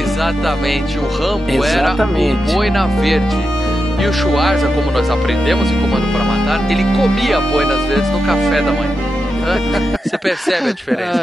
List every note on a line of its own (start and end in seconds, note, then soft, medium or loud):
0.00 2.01 G1 medium
0.00 5.92 A#3 medium
0.00 1.03 D5 medium
0.00 1.99 D5 medium
0.00 1.96 G5 medium
0.05 1.96 G2 medium
0.05 1.03 D4 medium
0.38 0.89 A#3 medium
0.70 1.22 D#3 medium
1.01 1.33 C4 medium
1.01 1.54 A#4 medium
1.01 1.35 C5 medium
1.33 2.00 A#3 medium
1.33 1.87 D#4 medium
1.33 2.01 A#4 medium
1.68 2.00 D3 medium
1.98 3.94 A#1 medium
1.98 3.99 A#1 medium
1.98 2.65 G#3 loud
1.98 3.98 F4 medium
1.98 2.63 G#4 medium
1.98 7.95 C5 medium
2.32 2.84 C4 medium
2.63 3.34 G3 loud
2.63 3.19 F4 medium
2.63 3.32 G4 medium
2.97 3.52 A#4 medium
3.31 4.00 D#4 loud
3.31 3.85 F4 medium
3.31 3.98 D#5 loud
3.66 3.99 F2 medium
3.98 5.88 C2 medium
3.98 5.93 C2 medium
3.98 4.94 D4 loud
3.98 4.97 D5 medium
3.98 9.96 G5 medium
4.31 4.83 C4 medium
4.64 5.15 D#3 medium
4.95 5.28 C4 loud
4.95 5.48 A#4 medium
4.95 5.30 C5 loud
5.27 5.94 A#3 loud
5.27 5.80 D#4 medium
5.27 5.93 A#4 loud
5.60 5.93 G2 medium
5.92 7.95 F1 medium
5.92 7.91 F2 medium
5.92 6.60 G#3 loud
5.92 7.96 C4 medium
5.92 6.60 G#4 loud
6.26 6.79 C4 medium
6.58 7.31 G3 loud
6.58 7.14 F4 medium
6.58 7.30 G4 loud
6.94 7.49 G4 medium
7.29 7.97 D#4 loud
7.29 7.82 F4 medium
7.29 7.97 D#5 loud
7.62 7.95 C3 medium
7.94 9.96 G1 medium
7.94 9.96 G2 medium
7.94 9.96 A#3 medium
7.94 8.96 D4 loud
7.94 8.96 D5 loud
7.94 9.96 D5 medium
8.30 8.83 A#3 medium
8.64 9.18 D#3 medium
8.96 9.32 C4 loud
8.96 9.52 G4 medium
8.96 9.32 C5 medium
9.30 9.96 A#3 medium
9.30 9.87 D#4 medium
9.30 9.96 A#4 loud
9.66 9.96 D3 medium